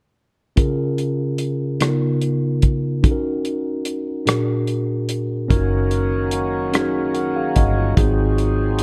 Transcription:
0.56 C#3 C#4 F4 G#4 A#4, kick, closed hi-hat
0.98 closed hi-hat
1.38 closed hi-hat
1.80 C#3 B3 D#4 F4 A4, cross-stick, closed hi-hat
1.88 A#4
2.22 closed hi-hat
2.62 kick, closed hi-hat
3.03 C#4 D#4 F#4 A4, kick, closed hi-hat
3.11 A#4
3.45 closed hi-hat
3.85 closed hi-hat
4.26 A#2 D4 F#4 G#4 A#4, cross-stick, closed hi-hat
4.67 closed hi-hat
5.09 closed hi-hat
5.48 F#1 D#3 F#3 A#3 C#4 D#4 F4 A#4, kick, closed hi-hat
5.56 F#4
5.91 closed hi-hat
6.31 closed hi-hat
6.73 C#4 D#4 F#4 G#4, cross-stick, closed hi-hat
6.81 A#4
7.14 A#4 F#5, closed hi-hat
7.36 G#4 F5
7.56 G1 F#4 D#5, kick, closed hi-hat
7.77 F4 C#5
7.96 G#1 G#2 D#3 G#3 B3 C4 D#4 F#4 G#4, kick, closed hi-hat
8.03 C4
8.38 closed hi-hat
8.79 closed hi-hat

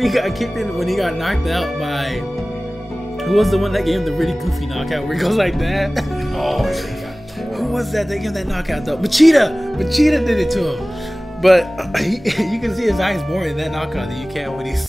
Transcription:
Already playing: D3 B4 F#5 D6
0.01 A1 B3 F#4 A4 D5
0.28 A1 A2
0.58 B4
0.80 B3 F#4 A4
1.33 D2 D3 B3 F#4 A4
1.62 D5
2.11 A1 B3 F#4 A4
2.15 B4
2.37 A1 A2
2.90 B3 F#4 A4
3.19 D5
3.42 G1 G3 B3 F#4 A4 B5
3.72 B4
4.20 D2 B3 F#4 A4
4.47 D2 D3
4.75 B3 F#4 A4
5.01 B3 F#4 A4
5.53 D2 D3 A3 C#4 F#4 D6
6.06 A3 C#4 F#4
6.11 F#4
6.31 A1
6.58 A1 A2 A3 C#4 F#4
6.64 C#5
7.36 A3 B3 F#4
7.62 D2 D3
8.15 A3 B3 F#4
8.42 A1
8.68 A1 A2 A3 B3 F#4
9.23 G4
9.46 A3 B3 F#4
9.74 D2 D3 B4
10.25 A3 B3 F#4
10.52 A1
10.78 A1 A2 A3 B3 F#4 A4
11.57 A#3 D4 A#4
11.83 G1 G3
12.36 A#3 D4 A#4
12.62 D2 A#4
12.88 D2 D3 A#3 D4 A#4 D5
13.44 A#4
13.67 A#3 D4 A#4
13.93 G1 G3 A4
14.24 G4
14.46 A#3 D4 A#4
14.72 D2

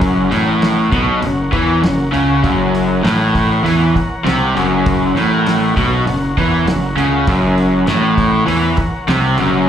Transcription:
Already playing: F#1 F#2 A#4 C#5 F#5
0.01 kick, open hi-hat
0.31 A1 A2, open hi-hat
0.62 snare, open hi-hat
0.92 B1 B2, kick, open hi-hat
1.21 F#1 F#2, open hi-hat
1.52 E2 E3, kick, open hi-hat
1.82 F#1 F#2, snare, open hi-hat
2.12 C#2 C#3, open hi-hat
2.41 F#1 F#2 A#4 C#5 F#5, kick, open hi-hat
2.75 open hi-hat
3.03 A1 A2, snare, open hi-hat
3.35 kick, open hi-hat
3.64 E2 E3, open hi-hat
3.95 muted overdriven electric guitar stroke, muted fingered electric bass stroke, kick, open hi-hat
4.25 C2 C3, snare, open hi-hat
4.55 F#1 F#2, open hi-hat
4.86 kick, open hi-hat
5.15 A1 A2, open hi-hat
5.47 snare, open hi-hat
5.77 B1 B2, kick, open hi-hat
6.06 F#1 F#2, open hi-hat
6.37 E2 E3, kick, open hi-hat
6.65 F#1 F#2, snare, open hi-hat
6.96 C#2 C#3, open hi-hat
7.26 F#1 F#2 A#4 C#5 F#5, kick, open hi-hat
7.58 open hi-hat
7.87 A1 A2, snare, open hi-hat
8.18 kick, open hi-hat
8.47 E2 E3, open hi-hat
8.77 muted overdriven electric guitar stroke, muted fingered electric bass stroke, kick, open hi-hat
9.08 C2 C3, snare, open hi-hat
9.38 F#1 F#2, open hi-hat

